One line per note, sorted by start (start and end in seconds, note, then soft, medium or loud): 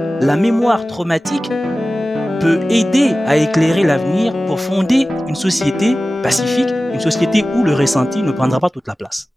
0.00 0.24 E3 medium
0.00 0.36 E3 medium
0.00 0.36 G3 medium
0.00 0.36 A3 medium
0.00 0.36 C4 medium
0.00 0.37 G4 medium
0.23 0.60 G3 loud
0.61 0.97 A3 medium
1.25 1.54 D3 loud
1.25 1.54 F#3 medium
1.25 1.54 G3 medium
1.25 1.54 B3 medium
1.25 1.54 D4 loud
1.50 1.78 B3 loud
1.63 2.02 D3 medium
1.63 2.02 F#3 medium
1.63 2.03 G3 medium
1.63 2.03 B3 medium
1.63 2.03 E4 medium
1.76 2.29 A3 loud
2.15 2.93 D3 medium
2.15 2.93 F#3 medium
2.15 2.93 B3 medium
2.15 2.93 D4 medium
2.27 2.55 G3 loud
2.53 3.06 F#3 loud
3.04 3.45 D3 medium
3.04 3.45 F#3 medium
3.04 3.30 A3 loud
3.04 3.46 A3 medium
3.04 3.46 C4 medium
3.04 3.46 D4 medium
3.30 3.83 A3 loud
3.56 3.65 D3 medium
3.56 3.66 F#3 medium
3.56 3.66 A3 medium
3.56 3.66 C4 medium
3.56 3.66 D4 medium
3.68 4.47 D3 medium
3.68 4.47 F#3 medium
3.68 4.47 A3 medium
3.68 4.47 C4 medium
3.68 4.47 D4 medium
3.82 4.33 F#3 loud
4.34 4.86 F#3 loud
4.85 5.23 E3 medium
5.09 5.61 E3 medium
5.09 5.61 G3 medium
5.09 5.61 B3 medium
5.09 5.61 C4 medium
5.09 5.61 E4 medium
5.61 6.34 G3 loud
5.74 6.13 E3 medium
5.74 6.13 G3 medium
5.74 6.13 B3 medium
5.74 6.13 C4 medium
5.74 6.13 E4 medium
6.25 7.03 C3 medium
6.25 7.03 E3 medium
6.25 7.03 G3 medium
6.25 7.03 B3 medium
6.25 7.03 E4 medium
6.38 6.91 B3 loud
6.90 7.42 A3 loud
7.15 7.56 E3 medium
7.15 7.56 G3 medium
7.15 7.56 A3 medium
7.15 7.56 C4 medium
7.15 7.56 E4 loud
7.41 7.91 G3 loud
7.66 7.76 E3 medium
7.66 7.76 G3 medium
7.66 7.76 A3 medium
7.66 7.76 C4 medium
7.66 7.76 E4 medium
7.78 8.41 E3 medium
7.78 8.43 G3 medium
7.78 8.41 A3 medium
7.78 8.43 C4 medium
7.78 8.42 E4 medium
7.92 8.60 G3 medium
8.42 8.60 D3 medium
8.42 8.60 E3 medium
8.42 8.60 A3 medium
8.42 8.60 D4 medium
8.42 8.60 E4 medium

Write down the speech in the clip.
la mémoire traumatique peut aider à éclairer l'avenir pour fonder une société une société où le ressenti ne prendra pas toute la place.